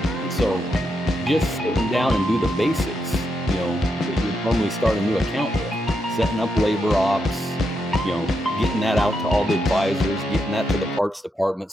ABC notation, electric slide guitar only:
X:1
M:4/4
L:1/8
Q:1/4=174
K:Fm
V:1 name="Electric slide guitar"
c2 z2 e3 a | f a b c' c'4 | z8 | z4 e3 a |
f a b b b4 | z6 c' z | z c' b z c' =b _b a | z8 |]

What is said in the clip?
And so just sitting down and do the basics, you know, that you normally start a new account with, setting up labor ops, you know, getting that out to all the advisors, getting that to the parts department